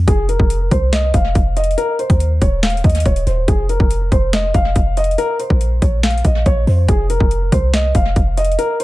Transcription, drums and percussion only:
0.08 kick, closed hi-hat
0.29 closed hi-hat
0.40 kick
0.50 closed hi-hat
0.71 kick, closed hi-hat
0.93 snare, closed hi-hat
1.14 kick, closed hi-hat
1.35 kick, closed hi-hat
1.57 closed hi-hat
1.64 closed hi-hat
1.71 closed hi-hat
1.78 closed hi-hat
1.99 closed hi-hat
2.10 kick, closed hi-hat
2.20 closed hi-hat
2.42 kick, closed hi-hat
2.63 snare, closed hi-hat
2.70 closed hi-hat
2.77 closed hi-hat
2.84 kick, closed hi-hat
2.90 closed hi-hat
2.95 closed hi-hat
3.00 closed hi-hat
3.06 kick, closed hi-hat
3.16 closed hi-hat
3.27 closed hi-hat
3.48 kick, closed hi-hat
3.69 closed hi-hat
3.80 kick
3.91 closed hi-hat
4.12 kick, closed hi-hat
4.33 snare, closed hi-hat
4.54 kick, closed hi-hat
4.76 kick, closed hi-hat
4.97 closed hi-hat
5.04 closed hi-hat
5.11 closed hi-hat
5.18 closed hi-hat
5.40 closed hi-hat
5.50 kick
5.61 closed hi-hat
5.82 kick, closed hi-hat
6.03 snare, closed hi-hat
6.11 closed hi-hat
6.18 closed hi-hat
6.25 kick, closed hi-hat
6.46 kick, closed hi-hat
6.67 open hi-hat
6.88 kick, closed hi-hat
7.10 closed hi-hat
7.20 kick
7.31 closed hi-hat
7.52 kick, closed hi-hat
7.74 snare, closed hi-hat
7.95 kick, closed hi-hat
8.16 kick, closed hi-hat
8.37 closed hi-hat
8.45 closed hi-hat
8.52 closed hi-hat
8.59 closed hi-hat
8.80 closed hi-hat

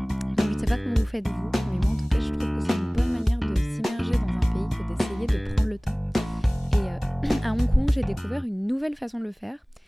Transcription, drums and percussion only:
0.09 closed hi-hat
0.39 snare, clap, closed hi-hat
0.67 kick, closed hi-hat
0.96 kick, closed hi-hat
1.25 closed hi-hat
1.54 snare, clap, closed hi-hat
1.82 kick, open hi-hat
2.11 kick, closed hi-hat
2.40 closed hi-hat
2.69 snare, clap, closed hi-hat
2.98 kick, open hi-hat
3.27 kick, closed hi-hat
3.56 kick, closed hi-hat
3.84 snare, clap, closed hi-hat
4.13 kick, closed hi-hat
4.42 kick, closed hi-hat
4.71 closed hi-hat
5.00 snare, clap, closed hi-hat
5.28 kick, closed hi-hat
5.58 kick, closed hi-hat
5.87 closed hi-hat
6.15 snare, clap, closed hi-hat
6.44 kick, open hi-hat
6.73 kick, closed hi-hat
7.02 closed hi-hat
7.30 snare, clap, closed hi-hat
7.59 kick, closed hi-hat
7.88 kick, closed hi-hat
8.17 closed hi-hat

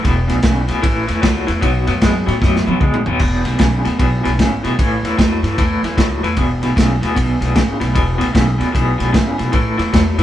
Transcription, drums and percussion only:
0.05 kick, snare, ride
0.29 snare, ride
0.43 kick, snare, ride
0.68 snare, ride
0.83 kick, ride
1.08 snare, ride
1.23 kick, snare, ride
1.48 snare, ride
1.62 kick, ride
1.87 snare, ride
2.01 kick, snare, ride
2.28 snare, ride
2.42 kick, snare
2.56 snare
2.69 high tom
2.81 kick, mid tom
2.94 mid tom
3.06 floor tom
3.19 kick, snare, crash
3.45 snare, ride
3.59 kick, snare, ride
3.85 snare, ride
3.99 kick, ride
4.25 snare, ride
4.39 kick, snare, ride
4.64 snare, ride
4.79 kick, ride
5.05 snare, ride
5.19 kick, snare, ride
5.44 snare, ride
5.58 kick, snare, ride
5.84 snare, ride
5.98 kick, snare, ride
6.24 snare, ride
6.37 kick, ride
6.63 snare, ride
6.77 kick, snare, ride
7.03 snare, ride
7.17 kick, ride
7.42 snare, ride
7.56 kick, snare, ride
7.81 snare, ride
7.95 kick, ride
8.21 snare, ride
8.35 kick, snare, ride
8.61 snare, ride
8.75 kick, snare, ride
9.00 snare, ride
9.14 kick, snare, ride
9.39 snare, ride
9.53 kick, ride
9.79 snare, ride
9.94 kick, snare, ride
10.19 ride

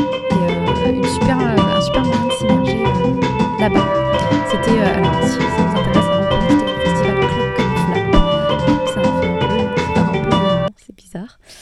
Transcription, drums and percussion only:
0.12 closed hi-hat
0.30 kick, closed hi-hat, high conga, low agogo, maracas
0.40 maracas
0.48 kick, closed hi-hat
0.66 closed hi-hat, low conga, low agogo, maracas
0.75 high conga, maracas
0.85 closed hi-hat
0.94 low conga
1.03 snare, closed hi-hat, low conga, low agogo
1.12 low conga, maracas
1.21 closed hi-hat, high conga, low agogo, maracas
1.30 maracas
1.39 closed hi-hat
1.49 low conga
1.57 kick, closed hi-hat, high conga, low agogo, maracas
1.67 maracas
1.76 closed hi-hat, low conga
1.94 closed hi-hat, low conga, low agogo
2.03 high conga, maracas
2.12 snare, closed hi-hat, low conga, low agogo
2.22 maracas
2.30 closed hi-hat
2.40 low conga
2.49 kick, snare, closed hi-hat, high conga, low agogo
2.67 kick, closed hi-hat
2.77 maracas
2.85 closed hi-hat, low conga, low agogo, maracas
2.94 high conga, maracas
3.04 closed hi-hat, low conga
3.13 maracas
3.22 kick, snare, closed hi-hat, low conga, low agogo
3.31 low conga
3.39 closed hi-hat, high conga, low agogo, maracas
3.58 closed hi-hat, maracas
3.67 low conga
3.77 kick, closed hi-hat, high conga, low agogo, maracas
3.95 closed hi-hat, maracas
4.05 maracas
4.12 closed hi-hat, low conga, low agogo
4.21 high conga, low conga, maracas
4.31 snare, closed hi-hat, low agogo
4.49 closed hi-hat
4.58 low conga
4.67 kick, closed hi-hat, high conga, low agogo, maracas
4.76 maracas
4.85 kick, closed hi-hat
5.03 closed hi-hat, low conga, low agogo, maracas
5.13 high conga, maracas
5.21 closed hi-hat
5.31 low conga
5.39 snare, closed hi-hat, low conga, low agogo
5.48 low conga, maracas
5.58 closed hi-hat, high conga, low agogo, maracas
5.67 maracas
5.76 closed hi-hat
5.85 low conga
5.94 kick, closed hi-hat, high conga, low agogo, maracas
6.12 closed hi-hat, maracas
6.22 maracas
6.30 closed hi-hat, low conga, low agogo
6.40 high conga, low conga, maracas
6.49 snare, closed hi-hat, low agogo
6.67 closed hi-hat
6.77 low conga
6.85 kick, closed hi-hat, high conga, low agogo, maracas
6.95 maracas
7.03 kick, closed hi-hat
7.22 closed hi-hat, low conga, low agogo, maracas
7.31 high conga, maracas
7.40 closed hi-hat
7.49 low conga
7.58 snare, closed hi-hat, low conga, low agogo
7.68 low conga, maracas
7.76 closed hi-hat, high conga, low agogo, maracas
7.86 maracas
7.94 closed hi-hat
8.05 low conga
8.13 kick, closed hi-hat, high conga, low agogo, maracas
8.22 maracas
8.31 closed hi-hat, maracas
8.41 maracas
8.49 closed hi-hat, low conga, low agogo
8.59 high conga, low conga, maracas
8.67 snare, closed hi-hat, low agogo
8.86 closed hi-hat
8.96 low conga
9.04 kick, closed hi-hat, high conga, low agogo, maracas
9.22 kick, closed hi-hat
9.40 closed hi-hat, low conga, low agogo, maracas
9.50 high conga, maracas
9.59 closed hi-hat
9.69 low conga
9.77 snare, closed hi-hat, low conga, low agogo
9.86 low conga, maracas
9.95 closed hi-hat, high conga, low agogo, maracas
10.05 maracas
10.13 closed hi-hat
10.23 low conga
10.31 kick, closed hi-hat, high conga, low agogo, maracas
10.41 maracas
10.50 closed hi-hat
10.60 low conga

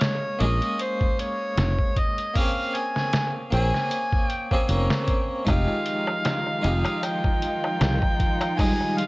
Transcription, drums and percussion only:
0.01 snare, closed hi-hat
0.41 closed hi-hat
0.62 closed hi-hat
0.79 closed hi-hat
1.01 kick
1.19 closed hi-hat
1.58 snare, closed hi-hat
1.79 kick
1.97 kick, closed hi-hat
2.18 closed hi-hat
2.35 kick, open hi-hat
2.75 closed hi-hat
2.96 snare
3.13 snare, closed hi-hat
3.52 closed hi-hat
3.74 snare
3.91 closed hi-hat
4.12 kick
4.29 closed hi-hat
4.51 kick
4.69 closed hi-hat
4.90 snare
5.08 kick, closed hi-hat
5.47 kick, closed hi-hat, darbuka tek
5.67 darbuka tek
5.86 closed hi-hat
6.07 darbuka tek
6.25 snare, closed hi-hat, darbuka tek
6.46 darbuka tek
6.64 closed hi-hat
6.85 closed hi-hat, darbuka tek
7.03 closed hi-hat, darbuka tek
7.24 kick, darbuka tek
7.42 closed hi-hat
7.64 darbuka tek
7.81 snare, closed hi-hat, darbuka tek
8.02 kick, darbuka tek
8.20 kick, closed hi-hat
8.41 closed hi-hat, darbuka tek
8.59 kick, open hi-hat, darbuka tek
8.80 darbuka tek
8.99 closed hi-hat

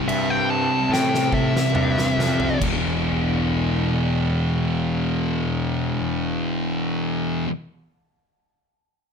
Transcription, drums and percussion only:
0.09 crash
0.94 snare
1.15 snare
1.32 kick
1.57 snare
1.75 mid tom
1.98 snare
2.20 snare
2.40 floor tom
2.62 kick, crash

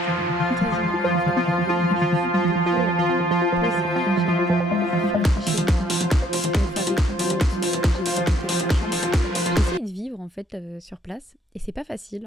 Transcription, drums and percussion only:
5.25 kick, snare, closed hi-hat
5.47 open hi-hat
5.57 closed hi-hat
5.68 kick, snare, closed hi-hat
5.90 open hi-hat
6.01 closed hi-hat
6.11 kick, snare, closed hi-hat
6.33 open hi-hat
6.44 closed hi-hat
6.55 kick, snare, closed hi-hat
6.76 open hi-hat
6.87 closed hi-hat
6.98 kick, snare, closed hi-hat
7.19 open hi-hat
7.30 closed hi-hat
7.41 kick, snare, closed hi-hat
7.62 open hi-hat
7.73 closed hi-hat
7.84 kick, snare, closed hi-hat
8.06 open hi-hat
8.16 closed hi-hat
8.27 kick, snare, closed hi-hat
8.49 open hi-hat
8.60 closed hi-hat
8.70 kick, snare, closed hi-hat
8.92 open hi-hat
9.03 closed hi-hat
9.14 kick, snare, closed hi-hat
9.35 open hi-hat
9.46 closed hi-hat
9.57 kick, snare, closed hi-hat

